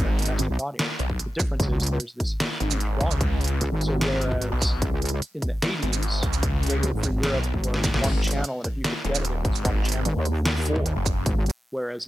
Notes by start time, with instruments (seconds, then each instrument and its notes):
Already playing: detuned saw bass G#1
0.19 closed hi-hat
0.22 closed hi-hat
0.26 closed hi-hat
0.39 wobble bass G#1, closed hi-hat
0.49 wobble bass B1
0.59 closed hi-hat
0.79 snare, closed hi-hat
0.99 detuned saw bass B1, closed hi-hat
1.10 kick
1.19 closed hi-hat
1.39 kick, closed hi-hat, shaker
1.60 wobble bass C#2, kick, closed hi-hat
1.80 closed hi-hat
1.83 closed hi-hat
1.86 closed hi-hat
2.00 closed hi-hat
2.20 kick, closed hi-hat
2.40 snare, closed hi-hat
2.60 detuned saw bass G#1, closed hi-hat
2.71 shaker
2.80 closed hi-hat
3.01 detuned saw bass C#2, kick, closed hi-hat
3.11 shaker
3.21 kick, closed hi-hat
3.41 closed hi-hat
3.44 closed hi-hat
3.48 closed hi-hat
3.61 wobble bass C#2, closed hi-hat
3.71 wobble bass G#1
3.81 closed hi-hat
4.01 snare, closed hi-hat
4.21 closed hi-hat
4.32 kick
4.42 closed hi-hat
4.52 detuned saw bass B1
4.62 kick, closed hi-hat, shaker
4.82 wobble bass C#2, kick, closed hi-hat
5.02 closed hi-hat
5.05 closed hi-hat
5.09 closed hi-hat
5.22 closed hi-hat
5.42 kick, closed hi-hat
5.62 snare, closed hi-hat
5.82 detuned saw bass G#1, closed hi-hat
5.93 shaker
6.03 closed hi-hat
6.23 detuned saw bass C#2, kick, closed hi-hat
6.33 shaker
6.43 kick, closed hi-hat
6.63 closed hi-hat
6.66 closed hi-hat
6.70 closed hi-hat
6.83 wobble bass C#2, closed hi-hat
6.93 wobble bass G#1
7.03 kick, closed hi-hat, shaker
7.23 snare, closed hi-hat
7.34 detuned saw bass B1
7.44 closed hi-hat
7.54 wobble bass G#1, kick
7.64 closed hi-hat
7.74 snare
7.84 kick, snare, closed hi-hat, shaker
7.94 detuned saw bass B1, snare
8.04 wobble bass G#1, kick, closed hi-hat, crash
8.24 closed hi-hat
8.27 closed hi-hat
8.31 closed hi-hat
8.44 closed hi-hat
8.64 kick, closed hi-hat
8.84 snare, closed hi-hat
9.04 detuned saw bass D#1, closed hi-hat
9.15 shaker
9.25 closed hi-hat
9.45 detuned saw bass G#1, kick, closed hi-hat
9.55 shaker
9.65 kick, closed hi-hat
9.85 closed hi-hat
9.89 closed hi-hat
9.92 closed hi-hat
10.05 wobble bass G#1, closed hi-hat
10.16 wobble bass D#2
10.25 closed hi-hat
10.45 snare, closed hi-hat
10.66 closed hi-hat
10.76 kick
10.86 closed hi-hat
10.96 detuned saw bass F#1
11.06 kick, closed hi-hat, shaker
11.26 wobble bass G#1, kick, closed hi-hat
11.46 closed hi-hat